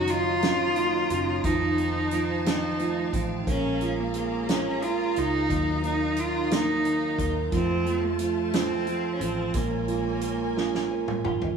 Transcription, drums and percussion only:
0.07 closed hi-hat medium
0.42 snare loud
0.42 closed hi-hat medium
0.76 closed hi-hat soft
1.10 closed hi-hat medium
1.44 kick medium
1.44 closed hi-hat medium
1.78 closed hi-hat soft
2.11 closed hi-hat medium
2.46 snare loud
2.46 closed hi-hat medium
2.79 closed hi-hat soft
3.13 kick medium
3.13 closed hi-hat medium
3.47 kick medium
3.47 closed hi-hat medium
3.81 closed hi-hat soft
4.14 closed hi-hat medium
4.49 snare loud
4.49 closed hi-hat medium
4.82 closed hi-hat soft
5.16 closed hi-hat medium
5.50 kick medium
5.50 closed hi-hat medium
5.84 closed hi-hat soft
6.16 closed hi-hat medium
6.51 snare loud
6.51 closed hi-hat medium
6.85 closed hi-hat medium
7.19 kick medium
7.19 closed hi-hat medium
7.52 kick medium
7.52 closed hi-hat medium
7.86 closed hi-hat soft
8.19 closed hi-hat medium
8.53 snare loud
8.53 closed hi-hat medium
8.87 closed hi-hat soft
9.21 closed hi-hat medium
9.54 kick medium
9.54 closed hi-hat medium
9.88 closed hi-hat soft
10.21 closed hi-hat medium
10.57 snare medium
10.75 snare medium
11.08 mid tom medium
11.25 mid tom medium
11.42 floor tom medium

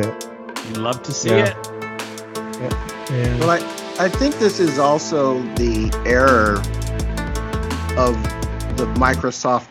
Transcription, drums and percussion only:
0.03 closed hi-hat medium
0.21 closed hi-hat medium
0.49 cross-stick medium
0.57 snare loud
0.57 closed hi-hat medium
0.75 closed hi-hat medium
0.85 cross-stick medium
0.93 closed hi-hat medium
1.11 closed hi-hat medium
1.28 closed hi-hat medium
1.38 cross-stick medium
1.46 closed hi-hat medium
1.64 closed hi-hat medium
2.00 snare loud
2.00 closed hi-hat medium
2.18 closed hi-hat medium
2.35 closed hi-hat medium
2.53 closed hi-hat medium
2.71 kick loud
2.71 closed hi-hat medium
2.81 cross-stick medium
2.89 closed hi-hat medium
3.07 closed hi-hat medium
3.24 kick loud
3.24 open hi-hat medium
3.34 cross-stick medium
3.42 snare loud
3.42 closed hi-hat medium
3.60 closed hi-hat medium
3.70 cross-stick soft
3.70 open hi-hat soft
3.78 closed hi-hat medium
3.96 closed hi-hat medium
4.13 kick loud
4.13 closed hi-hat medium
4.24 cross-stick medium
4.32 closed hi-hat medium
4.49 closed hi-hat medium
4.67 open hi-hat medium
5.56 kick loud
5.56 closed hi-hat medium
5.67 cross-stick medium
5.75 closed hi-hat medium
5.84 kick medium
5.92 closed hi-hat medium
6.10 kick loud
6.10 closed hi-hat soft
6.20 cross-stick medium
6.20 open hi-hat soft
6.28 snare loud
6.28 closed hi-hat medium
6.46 closed hi-hat medium
6.56 cross-stick medium
6.56 open hi-hat medium
6.64 closed hi-hat medium
6.74 open hi-hat soft
6.82 closed hi-hat medium
6.87 closed hi-hat medium
6.99 kick loud
6.99 closed hi-hat medium
7.09 cross-stick medium
7.17 closed hi-hat medium
7.27 kick medium
7.35 closed hi-hat medium
7.53 kick loud
7.53 open hi-hat soft
7.63 cross-stick medium
7.63 open hi-hat soft
7.71 snare loud
7.71 closed hi-hat medium
7.89 closed hi-hat medium
7.99 kick medium
8.07 closed hi-hat medium
8.24 kick loud
8.24 closed hi-hat medium
8.30 closed hi-hat medium
8.42 kick loud
8.42 closed hi-hat medium
8.52 cross-stick medium
8.60 closed hi-hat medium
8.70 kick medium
8.78 closed hi-hat medium
8.96 kick loud
8.96 closed hi-hat soft
9.06 cross-stick medium
9.06 open hi-hat soft
9.14 closed hi-hat medium

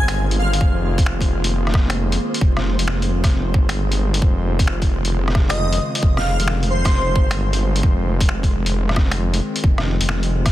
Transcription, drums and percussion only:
0.08 finger snap loud
0.08 closed hi-hat medium
0.31 closed hi-hat soft
0.53 closed hi-hat medium
0.61 kick loud
0.98 kick loud
0.98 closed hi-hat medium
1.06 finger snap loud
1.21 kick medium
1.21 closed hi-hat soft
1.44 closed hi-hat medium
1.67 cross-stick medium
1.74 kick loud
1.74 cross-stick medium
1.90 finger snap loud
1.90 closed hi-hat medium
2.12 closed hi-hat soft
2.34 closed hi-hat medium
2.41 kick loud
2.57 cross-stick medium
2.79 closed hi-hat medium
2.88 finger snap loud
2.88 cross-stick soft
3.02 closed hi-hat soft
3.24 kick loud
3.24 cross-stick medium
3.24 closed hi-hat medium
3.54 kick loud
3.69 finger snap loud
3.69 closed hi-hat medium
3.92 closed hi-hat soft
4.14 closed hi-hat medium
4.22 kick loud
4.59 kick loud
4.59 closed hi-hat medium
4.67 finger snap loud
4.82 kick medium
4.82 closed hi-hat soft
5.05 closed hi-hat medium
5.28 cross-stick medium
5.35 kick loud
5.35 cross-stick medium
5.50 finger snap loud
5.50 closed hi-hat medium
5.72 closed hi-hat soft
5.95 closed hi-hat medium
6.03 kick loud
6.17 cross-stick medium
6.40 closed hi-hat medium
6.48 finger snap loud
6.48 cross-stick soft
6.63 closed hi-hat soft
6.85 kick loud
6.85 cross-stick medium
6.85 closed hi-hat medium
7.16 kick loud
7.31 finger snap loud
7.31 closed hi-hat medium
7.53 closed hi-hat soft
7.76 closed hi-hat medium
7.83 kick loud
8.21 kick loud
8.21 closed hi-hat medium
8.29 finger snap loud
8.43 kick medium
8.43 closed hi-hat soft
8.66 closed hi-hat medium
8.89 cross-stick medium
8.96 kick loud
8.96 cross-stick medium
9.11 finger snap loud
9.11 closed hi-hat medium
9.34 closed hi-hat soft
9.56 closed hi-hat medium
9.64 kick loud
9.78 cross-stick medium
10.01 closed hi-hat medium
10.09 finger snap loud
10.09 cross-stick medium
10.23 closed hi-hat soft
10.46 kick loud
10.46 cross-stick medium
10.46 closed hi-hat medium

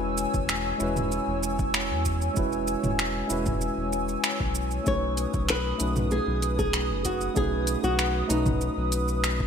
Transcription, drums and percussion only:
0.18 shaker medium
0.34 kick loud
0.34 shaker soft
0.49 finger snap loud
0.49 shaker soft
0.80 shaker medium
0.96 mid tom medium
0.96 shaker soft
1.12 shaker soft
1.43 shaker medium
1.59 kick loud
1.59 shaker soft
1.74 finger snap loud
1.74 shaker soft
2.05 kick medium
2.05 shaker medium
2.22 shaker soft
2.36 kick loud
2.36 shaker soft
2.52 shaker soft
2.67 shaker medium
2.84 mid tom medium
2.84 shaker soft
2.99 finger snap loud
2.99 shaker soft
3.30 shaker medium
3.46 kick loud
3.46 mid tom medium
3.46 shaker soft
3.61 shaker soft
3.93 shaker medium
4.09 shaker soft
4.24 finger snap loud
4.24 shaker soft
4.40 kick loud
4.55 shaker medium
4.71 shaker soft
4.86 kick loud
4.86 shaker soft
5.17 closed hi-hat medium
5.17 shaker medium
5.33 kick loud
5.33 shaker soft
5.49 finger snap medium
5.49 shaker soft
5.80 closed hi-hat medium
5.80 shaker medium
5.96 mid tom medium
5.96 shaker soft
6.11 shaker soft
6.42 closed hi-hat medium
6.42 shaker medium
6.59 kick medium
6.59 shaker soft
6.73 finger snap medium
6.73 shaker soft
7.05 kick medium
7.05 closed hi-hat medium
7.05 shaker medium
7.21 shaker soft
7.36 kick loud
7.36 shaker soft
7.67 closed hi-hat medium
7.67 shaker medium
7.84 shaker soft
7.99 finger snap medium
7.99 shaker soft
8.30 closed hi-hat medium
8.30 shaker medium
8.46 kick medium
8.46 mid tom medium
8.46 shaker soft
8.61 shaker soft
8.92 closed hi-hat medium
8.92 shaker medium
9.08 shaker soft
9.24 finger snap medium
9.24 shaker soft
9.40 kick medium

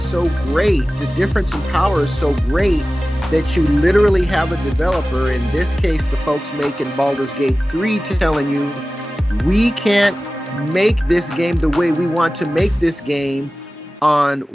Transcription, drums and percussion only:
0.04 closed hi-hat medium
0.25 closed hi-hat medium
0.37 high woodblock medium
0.46 closed hi-hat medium
0.50 closed hi-hat medium
0.53 closed hi-hat medium
0.68 kick loud
0.68 closed hi-hat medium
0.79 high woodblock medium
0.89 closed hi-hat medium
0.89 high woodblock medium
1.10 closed hi-hat medium
1.31 kick medium
1.31 closed hi-hat medium
1.35 closed hi-hat medium
1.38 closed hi-hat medium
1.53 clap loud
1.53 closed hi-hat medium
1.74 closed hi-hat medium
1.95 closed hi-hat medium
2.16 closed hi-hat medium
2.20 closed hi-hat medium
2.24 closed hi-hat medium
2.38 kick loud
2.38 closed hi-hat medium
2.50 high woodblock medium
2.59 kick loud
2.59 closed hi-hat medium
2.59 high woodblock medium
2.80 closed hi-hat medium
3.02 closed hi-hat medium
3.06 closed hi-hat medium
3.09 closed hi-hat medium
3.23 clap loud
3.23 closed hi-hat medium
3.44 closed hi-hat medium
3.65 closed hi-hat medium
3.77 high woodblock medium
3.87 closed hi-hat soft
3.91 closed hi-hat medium
3.94 closed hi-hat medium
4.08 kick loud
4.08 closed hi-hat medium
4.20 high woodblock medium
4.29 closed hi-hat medium
4.29 high woodblock medium
4.51 closed hi-hat medium
4.72 kick medium
4.72 closed hi-hat soft
4.76 closed hi-hat medium
4.79 closed hi-hat medium
4.93 clap loud
4.93 closed hi-hat medium
5.14 closed hi-hat medium
5.36 closed hi-hat medium
5.57 closed hi-hat soft
5.61 closed hi-hat medium
5.64 closed hi-hat medium
5.78 kick loud
5.78 closed hi-hat medium
5.90 high woodblock medium
5.99 kick loud
5.99 closed hi-hat medium
5.99 high woodblock medium
6.21 closed hi-hat medium
6.42 closed hi-hat soft
6.46 closed hi-hat medium
6.49 closed hi-hat medium
6.63 clap loud
6.63 closed hi-hat medium
6.85 closed hi-hat medium
7.06 closed hi-hat medium
7.18 high woodblock medium
7.27 closed hi-hat soft
7.31 closed hi-hat medium
7.34 closed hi-hat medium
7.48 kick loud
7.48 closed hi-hat medium
7.60 high woodblock medium
7.70 closed hi-hat medium
7.70 high woodblock medium
7.91 closed hi-hat medium
8.12 kick medium
8.12 closed hi-hat soft
8.16 closed hi-hat medium
8.19 closed hi-hat medium
8.34 clap loud
8.34 closed hi-hat medium
8.55 closed hi-hat medium
8.76 closed hi-hat medium
8.97 closed hi-hat soft
9.01 closed hi-hat medium
9.04 closed hi-hat medium
9.19 kick loud
9.19 closed hi-hat medium
9.30 high woodblock medium
9.40 kick loud
9.40 closed hi-hat medium
9.40 high woodblock medium
9.61 closed hi-hat medium
9.82 closed hi-hat soft
9.86 closed hi-hat medium
9.89 closed hi-hat medium
10.04 clap loud
10.04 closed hi-hat medium
10.25 closed hi-hat medium
10.46 closed hi-hat medium
10.58 high woodblock medium
10.68 closed hi-hat soft
10.71 closed hi-hat medium
10.75 closed hi-hat medium
10.89 kick loud
10.89 closed hi-hat medium
11.01 high woodblock medium
11.10 closed hi-hat medium
11.10 high woodblock medium
11.31 clap medium
11.31 closed hi-hat medium
11.53 kick medium
11.53 closed hi-hat medium
11.57 closed hi-hat medium
11.60 closed hi-hat medium
11.74 clap loud
11.74 closed hi-hat medium
11.95 closed hi-hat medium
12.17 closed hi-hat medium
12.38 closed hi-hat soft
12.42 closed hi-hat medium
12.45 closed hi-hat medium
12.59 kick loud
12.59 snare loud
12.59 crash medium

